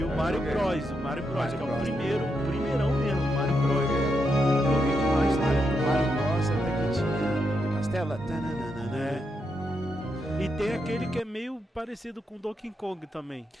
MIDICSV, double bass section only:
0, 0, Header, 1, 2, 480
1, 0, Start_track
1, 0, Key_signature, 4, "minor"
1, 0, Tempo, 382409
1, 85, Time_signature, 3, 2, 24, 8
1, 4391, Key_signature, -5, "major"
1, 8245, Tempo, 407332
1, 13700, End_track
2, 0, Start_track
2, 0, Title_t, "Double bass section"
2, 0, Program_c, 0, 48
2, 92, Note_on_c, 0, 39, 83
2, 515, Note_off_c, 0, 39, 0
2, 575, Note_on_c, 0, 39, 73
2, 997, Note_off_c, 0, 39, 0
2, 1052, Note_on_c, 0, 39, 74
2, 1477, Note_off_c, 0, 39, 0
2, 1531, Note_on_c, 0, 28, 85
2, 1953, Note_off_c, 0, 28, 0
2, 2010, Note_on_c, 0, 28, 84
2, 2431, Note_off_c, 0, 28, 0
2, 2485, Note_on_c, 0, 28, 79
2, 2899, Note_off_c, 0, 28, 0
2, 2953, Note_on_c, 0, 37, 90
2, 3366, Note_off_c, 0, 37, 0
2, 3421, Note_on_c, 0, 37, 97
2, 3840, Note_off_c, 0, 37, 0
2, 3911, Note_on_c, 0, 37, 91
2, 4340, Note_off_c, 0, 37, 0
2, 4382, Note_on_c, 0, 37, 107
2, 4813, Note_off_c, 0, 37, 0
2, 4874, Note_on_c, 0, 37, 115
2, 5294, Note_off_c, 0, 37, 0
2, 5342, Note_on_c, 0, 37, 105
2, 5769, Note_off_c, 0, 37, 0
2, 5825, Note_on_c, 0, 37, 108
2, 6248, Note_off_c, 0, 37, 0
2, 6300, Note_on_c, 0, 37, 122
2, 6729, Note_off_c, 0, 37, 0
2, 6793, Note_on_c, 0, 37, 111
2, 7215, Note_off_c, 0, 37, 0
2, 7272, Note_on_c, 0, 36, 103
2, 7719, Note_off_c, 0, 36, 0
2, 7768, Note_on_c, 0, 32, 92
2, 8251, Note_off_c, 0, 32, 0
2, 8256, Note_on_c, 0, 34, 90
2, 8718, Note_off_c, 0, 34, 0
2, 8733, Note_on_c, 0, 32, 83
2, 9886, Note_off_c, 0, 32, 0
2, 10147, Note_on_c, 0, 34, 67
2, 10832, Note_off_c, 0, 34, 0
2, 10873, Note_on_c, 0, 32, 53
2, 11588, Note_off_c, 0, 32, 0
2, 11592, Note_on_c, 0, 30, 64
2, 12319, Note_on_c, 0, 36, 58
2, 12321, Note_off_c, 0, 30, 0
2, 12413, Note_off_c, 0, 36, 0
2, 12567, Note_on_c, 0, 39, 64
2, 13037, Note_off_c, 0, 39, 0
2, 13045, Note_on_c, 0, 29, 65
2, 13700, Note_off_c, 0, 29, 0
2, 13700, End_track
0, 0, End_of_file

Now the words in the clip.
E o eu Mario. Bros, o Mario Bros, Mario que é o Bros primeiro, primeirão mesmo, Mario Bros mesmo. Joguei demais O também, Mario, o mano. Mario Bros até que tinha do, do castelo. tananana. É. E tem Tananana. aquele que é meio parecido com Donkey Kong também.